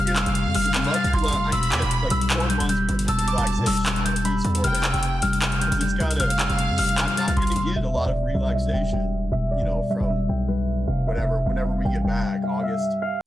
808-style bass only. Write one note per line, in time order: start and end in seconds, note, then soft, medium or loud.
0.00 0.25 F1 loud
0.26 0.47 F1 loud
0.46 0.54 F2 loud
0.55 0.84 F1 loud
1.04 1.32 C2 loud
1.33 1.52 F1 loud
1.52 1.73 E1 loud
1.72 1.82 E2 loud
1.82 2.03 E1 loud
2.02 2.10 D1 loud
2.11 2.58 B1 loud
2.60 2.88 E1 loud
2.89 3.07 G1 loud
3.08 3.37 E1 loud
3.38 3.59 E1 loud
3.57 3.66 B2 loud
3.67 4.41 E1 loud
4.45 4.63 E2 loud
4.64 4.85 F1 loud
4.83 4.93 E1 loud
4.94 5.21 F1 loud
5.22 5.70 F1 loud
5.72 5.99 F1 loud
6.00 6.19 C2 loud
6.20 6.48 F1 loud
6.50 6.71 F1 loud
6.69 6.78 F2 loud
6.78 7.07 F1 loud
7.28 7.55 C2 loud
7.56 7.75 F1 loud
7.76 7.97 E1 loud
7.95 8.05 E2 loud
8.05 8.26 E1 loud
8.25 8.34 D1 loud
8.34 8.72 B1 loud
8.73 8.92 E1 loud
8.93 9.30 E1 loud
9.32 9.60 E1 loud
9.61 9.80 E1 loud
10.00 10.28 E1 loud
10.29 10.85 B1 loud
10.87 11.08 F1 loud
11.07 11.17 E1 loud
11.17 11.45 F1 loud
11.46 11.83 F1 loud
11.85 12.04 A1 medium
12.04 12.23 F1 loud